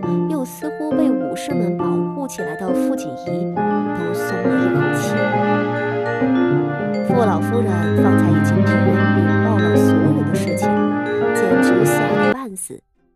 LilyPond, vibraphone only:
\new Staff \with { instrumentName = "Vibraphone" } { \time 3/4 \key f \mixolydian \tempo 4 = 102 d'16 r8. a'16 r16 ees'16 r8. c''16 r16 | d'16 r8. a'16 r16 ees'16 r8. c''16 r16 | \key bes \mixolydian r16 d'16 r16 aes'16 r16 bes'16 r16 f'16 r8. c''16 | r16 d'16 r16 aes'16 r16 bes'16 r16 f'16 r8. c''16 |
r16 d'16 r16 g'16 r16 aes'16 r16 ees'16 r8. c''16 | r16 d'16 r16 g'16 r16 aes'16 r16 ees'16 r8. c''16 | r16 d'16 r16 aes'16 r16 bes'16 r16 f'16 r8. c''16 | }